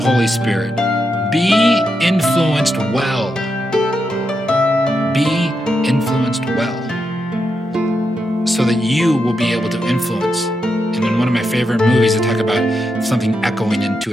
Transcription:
<<
  \new Staff \with { instrumentName = "Mandolin" } { \time 3/4 \key f \major \tempo 4 = 78 g''4 f''4 e''8 d''8 | e''8 d''16 bes'16 c''8 g'8 a'16 bes'16 c''16 d''16 | e''8 d''8 c''8 bes'8 a'8 g'8 | f'2~ f'8 c''8 |
d''8 c''8 a'8 bes'8 c''4 | a'4 f'4 r8 f''8 | }
  \new Staff \with { instrumentName = "Nylon-string guitar" } { \time 3/4 \key f \major bes,8 g8 <g d'>8 g8 <g d'>8 g8 | c8 g8 <g g'>8 g8 <g g'>8 g8 | cis8 a8 d8 a8 c8 bes8 | f8 a8 <a f'>8 a8 <a f'>8 a8 |
f8 f'8 a'8 a8 g8 a8 | a,8 f'8 c'8 a8 g8 c'8 | }
>>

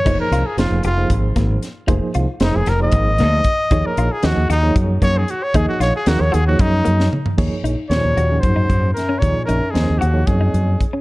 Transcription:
<<
  \new Staff \with { instrumentName = "Trumpet" } { \time 7/8 \key ees \dorian \tempo 4 = 114 des''16 bes'8 aes'16 f'8 f'8 r4. | r4 ees'16 aes'16 bes'16 ees''4.~ ees''16~ | ees''16 bes'8 aes'16 ges'8 ees'8 r8 des''16 aes'16 ges'16 des''16 | aes'16 ges'16 des''16 aes'16 ges'16 des''16 aes'16 ges'16 ees'4 r8 |
r4 des''4 c''4 bes'8 | des''8 bes'8 aes'8 ges'8 aes'4 r8 | }
  \new Staff \with { instrumentName = "Clean electric guitar" } { \time 7/8 \key ees \dorian ees'8 f'8 r8 g'8 r8 bes8 r8 | ees'8 f'8 r8 g'8 r8 bes8 r8 | ees'8 f'8 r8 ges'8 r8 bes8 r8 | ees'8 f'8 r8 ges'8 r8 bes8 r8 |
r8 ees'8 r8 ges'8 r16 ees'8 r8 des'16 | r8 ees'8 r8 ges'8 r16 ees'8 r8 des'16 | }
  \new Staff \with { instrumentName = "Reed electric piano" } { \time 7/8 \key ees \dorian <f bes ees' aes' c''>8. r16 <f bes ees' aes' c''>8 r16 <f bes ees' aes' c''>4~ <f bes ees' aes' c''>16 r8 | <f bes ees' aes' c''>8. r16 <f bes ees' aes' c''>8 r16 <f bes ees' aes' c''>4~ <f bes ees' aes' c''>16 r8 | <f bes ees' aes' des''>8. r16 <f bes ees' aes' ees''>8 r16 <f bes ees' aes' des''>4~ <f bes ees' aes' des''>16 r8 | <f bes ees' aes' ees''>8. r16 <f bes ees' aes' bes'>8 r16 <f bes ees' aes' des''>4~ <f bes ees' aes' des''>16 r8 |
<f bes ees' aes' des''>8. r16 <f bes ees' aes' c''>8 r16 <f bes des' ees' aes'>4~ <f bes des' ees' aes'>16 r8 | <f bes ees' aes' des''>8. r16 <f bes ees' aes' c''>8 r16 <f bes ees' aes' des''>4~ <f bes ees' aes' des''>16 r8 | }
  \new Staff \with { instrumentName = "Bass clarinet" } { \clef bass \time 7/8 \key ees \dorian r2. r8 | r2. r8 | r2. r8 | r2. r8 |
r4 bes,4 aes,4 ges,8 | bes,8 ges,8 f,8 ees,8 f,4 r8 | }
  \new Staff \with { instrumentName = "Fingered electric bass" } { \clef bass \time 7/8 \key ees \dorian f,,16 r16 c,16 r16 f,,16 f,,16 f,,8 aes,,8 aes,,8 r8 | f,,16 r16 c,16 r16 f,,16 f,,16 f,,8 aes,,8 d,8 r8 | ees,16 r16 bes,,16 r16 ees,16 ees,16 ees,8 ges,8 ges,8 r8 | ees,16 r16 bes,,16 r16 ees,16 ees,16 ees,8 ges,8 ges,8 r8 |
ees,16 r16 bes,,16 r16 ees,16 ees,16 ees,8 ges,8 ges,8 r8 | ees,16 r16 bes,,16 r16 ees,16 ees,16 ees,8 ges,8 ges,8 r8 | }
  \new DrumStaff \with { instrumentName = "Drums" } \drummode { \time 7/8 <cymc hh bd>8 hh8 <hh sn>8 hh8 <hh bd>8 <hh bd sn>8 <hh sn>8 | <hh bd>8 hh8 <hh sn>8 <hh sn>8 <hh bd>8 <hh sn>8 <hh bd>8 | <hh bd>8 hh8 <hh sn>8 hh8 <hh bd>8 <hh bd>8 hh8 | <hh bd>8 <hh sn>8 <hh sn>8 hh8 <hh bd>8 hh16 sn16 toml16 tomfh16 |
<cymc bd>8 hh8 <hh sn>8 hh8 <hh bd>8 <hh bd>8 <hh sn>8 | <hh bd>8 hh8 <hh sn>8 hh8 <hh bd>8 hh8 <hh bd>8 | }
>>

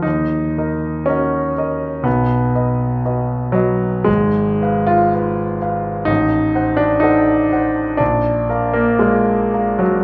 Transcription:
\new Staff \with { instrumentName = "Grand piano" } { \time 2/4 \key ees \minor \tempo 4 = 60 << { ees,8 <bes' ees''>8 <ges' bes' ees''>8 <bes' ees''>8 | b,,8 <b' dis''>8 <fis' b' dis''>8 <b' dis''>8 | aes,,8 <ces'' f''>8 <f' ces'' f''>8 <ces'' f''>8 | a,,8 <c'' fis''>8 <a' c'' fis''>8 <c'' fis''>8 |
bes,,8 <bes' f''>8 <f' bes' f''>8 <bes' f''>8 | } \\ { ees'4 des'4 | b4. fis8 | aes8. f'4~ f'16 | ees'8. d'16 ees'4 |
d'8. bes16 aes8. ges16 | } >> }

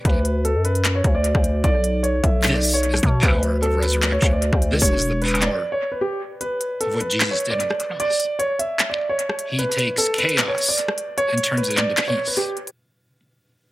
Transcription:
<<
  \new Staff \with { instrumentName = "Grand piano" } { \time 4/4 \key b \minor \tempo 4 = 151 b'4 a'8 b'8. cis''8 d''4~ d''16 | d''4 cis''8 e''8. d''8 cis''4~ cis''16 | b'4 a'8 b'8. cis''8 d''4~ d''16 | cis''4 b'8 d''8. cis''8 b'16 g'8 r8 |
b'4 a'8 b'8. cis''8 d''4~ d''16 | d''4 cis''8 e''8. d''8 cis''4~ cis''16 | b'4 a'8 b'8. cis''8 d''4~ d''16 | cis''4 b'8 d''8. cis''8 b'16 g'8 r8 | }
  \new Staff \with { instrumentName = "808-style bass" } { \clef bass \time 4/4 \key b \minor d,4~ d,16 fis,4~ fis,16 d,8. d,8. | b,,4. b,,2 b,8 | d,2~ d,8 d,8. d,8 cis,16 | e,,4.~ e,,16 r2 r16 |
r1 | r1 | r1 | r1 | }
  \new DrumStaff \with { instrumentName = "Drums" } \drummode { \time 4/4 <hh bd>8 hh8 hh8 hh16 hh16 <hc hh>8 <hh bd>8 hh16 <bd ss>16 hh8 | <hh bd>8 hh8 hh8 <hh bd>8 <hc hh>4 hh16 ss16 <hh bd>8 | <hh bd>8 hh8 hh8 hh16 hh16 <hc hh>8 <hh bd>8 hh16 <bd ss>16 hh8 | <hh bd>8 hh8 \tuplet 3/2 { hh16 hh16 hh16 <hc hh>16 r16 r16 } r4 r4 |
hh8 hh8 hh8 hh16 hh16 <hc hh>8 hh8 hh16 ss16 hh8 | hh8 hh8 hh8 hh8 <hc hh>4 hh16 ss16 hh8 | hh8 hh8 hh8 hh16 hh16 <hc hh>8 hh8 hh16 ss16 hh8 | hh8 hh8 \tuplet 3/2 { hh16 hh16 hh16 <hc hh>16 r16 r16 } <hc hh>4 hh8 hh16 hh16 | }
>>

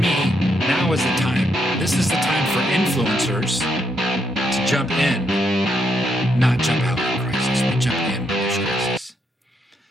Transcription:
\new Staff \with { instrumentName = "Distorted electric guitar" } { \clef bass \time 4/4 \tempo 4 = 160 <b,, fis, b,>8 <b,, fis,>8 <b,, fis,>8 <b,, fis, b,>8 <b,, fis,>8 <b,, fis, b,>8 <b,, fis,>8 <b,, fis,>8 | <b,, fis, b,>8 <b,, fis,>8 <b,, fis,>8 <b,, fis, b,>8 <c, g, c>8 <c, g, c>8 <fis, cis fis>8 <fis, cis>8 | b,,8 b,,8 b,,8 dis,8 b,,8 b,,8 b,,8 c,8~ | c,8 b,,8 e,8 b,,8 g,4 b,,4 |
b,,8 b,,8 b,,8 dis,8 b,,8 b,,8 b,,8 c,8~ | c,8 b,,8 e,8 b,,8 g,4 b,,4 | }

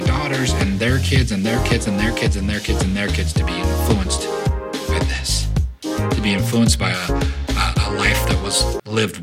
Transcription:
<<
  \new Staff \with { instrumentName = "Analog polysynth" } { \time 4/4 \key aes \major \tempo 4 = 109 <ees' f' g' aes' c''>8. <ees' f' g' aes' c''>16 r4. <ees' f' g' aes' c''>4. | r8. <ees' f' aes' bes' ees''>16 r4 <ees' f' aes' bes' des''>8. <ees' f' aes' bes' des''>16 r16 <ees' f' aes' bes' des''>16 <ees' g' aes' bes' c''>8~ | <ees' g' aes' bes' c''>8. <ees' g' aes' bes' c''>16 r4. <ees' g' aes' bes' c''>4 r8 | r8. <des' f' aes' bes' des''>16 r4 <des' f' aes' bes' c''>4.~ <des' f' aes' bes' c''>16 <ees' f' g' aes' c''>16 | }
  \new Staff \with { instrumentName = "Fingered electric bass" } { \clef bass \time 4/4 \key aes \major f,16 r8 ees,16 r8 f,8 r8. f,,16 r8 f,,16 r16 | r16 ees,16 r16 des,16 r8 ees,16 r16 ees,16 r16 ees,8. des,16 r8 | aes,,16 r8 ees,16 r8 aes,,8 r8. aes,16 r8 bes,16 r16 | r16 bes,16 r16 aes,,16 r8 bes,,16 r16 bes,,16 r16 bes,,8 r8 bes,,16 r16 | }
  \new DrumStaff \with { instrumentName = "Drums" } \drummode { \time 4/4 bd8 <hho sn>8 <bd sn>8 hho8 bd8 hho8 <bd sn>8 hho8 | bd8 hho8 <bd sn>8 <hho sn>8 bd8 hho8 <bd sn>8 hho8 | <hh bd>8 <hho sn>16 hh16 <hh bd sn>8 hho16 hh16 <hh bd>8 hho16 hh16 <hh bd sn>8 hho16 hh16 | <hh bd>8 hho16 hh16 <hh bd sn>8 <hho sn>16 hh16 <hh bd>8 hho16 hh16 <hh bd sn>8 hho16 hh16 | }
>>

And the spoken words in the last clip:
daughters and their kids and their kids and their kids and their kids and their kids to be influenced by this, to be influenced by a, a, life that was lived